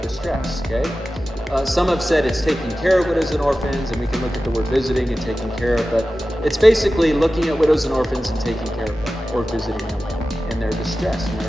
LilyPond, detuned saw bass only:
\new Staff \with { instrumentName = "Detuned saw bass" } { \clef bass \time 4/4 \key a \minor \tempo 4 = 146 r8. c,16 e,,8 a,,8 r2 | r4. a,,8 r2 | r8. c,16 e,,8 a,,8 g,,4 a,,4 | r4. a,,8 r2 |
r8. c,16 e,,8 a,,8 r2 | r4. a,,8 r2 | r8. c,16 e,,8 a,,8 a,,4. r8 | }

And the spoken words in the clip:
distress. Okay? Uh, some have said it's taking care of widows and orphans, and we can look at the word visiting and taking care of, but it's basically looking at widows and orphans and taking care of them or visiting them in their distress and their